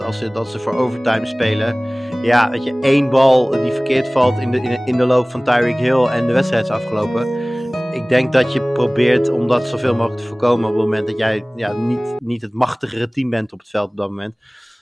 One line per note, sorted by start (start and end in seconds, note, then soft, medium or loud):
0.01 1.41 G#2 medium
0.01 1.42 B4 medium
0.45 0.72 G#4 medium
0.72 2.12 B3 medium
0.72 1.14 C#5 medium
1.14 1.42 D#5 loud
1.42 2.83 G#2 medium
1.42 2.55 C#5 loud
2.12 2.80 B3 medium
2.12 2.82 B4 medium
2.57 3.26 G#4 soft
2.82 4.24 C#3 medium
2.82 3.53 C#5 loud
3.27 5.61 G#4 medium
3.53 5.60 E4 medium
3.53 4.66 D#5 loud
3.96 4.22 E5 loud
4.23 4.92 G#2 medium
4.23 4.57 F#5 loud
4.58 4.65 G#5 medium
4.66 4.87 F#5 loud
4.88 4.93 F#5 medium
4.92 5.35 B2 medium
4.92 5.61 E5 loud
5.35 5.63 C#3 medium
5.62 8.15 D#3 medium
5.62 6.75 D#5 loud
6.06 6.74 C#5 loud
6.33 8.43 F#3 medium
6.75 7.02 B4 medium
7.02 7.74 A#3 medium
7.02 8.43 A#4 loud
7.73 8.16 E3 medium
7.73 8.38 D#5 medium
8.16 8.43 D#3 medium
8.39 8.44 D#5 medium
8.43 9.84 C#3 medium
8.43 9.14 E4 medium
8.43 8.86 G#4 medium
8.43 9.56 C#5 loud
8.87 10.55 G#4 medium
9.15 10.54 E4 medium
9.57 9.85 D#5 medium
9.85 11.25 G#2 medium
9.85 10.97 C#5 medium
10.55 11.22 E4 medium
10.55 11.22 G#4 medium
10.98 11.22 C#5 soft
11.26 12.19 B2 medium
11.68 12.19 G#4 medium
11.97 12.19 F#4 medium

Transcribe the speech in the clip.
als ze, dat ze voor overtime spelen, ja, dat je één bal die verkeerd valt in de, in, in de loop van Tyreek Hill en de wedstrijd is afgelopen. Ik denk dat je probeert om dat zoveel mogelijk te voorkomen op het moment dat jij ja, niet, niet het machtigere team bent op het veld op dat moment.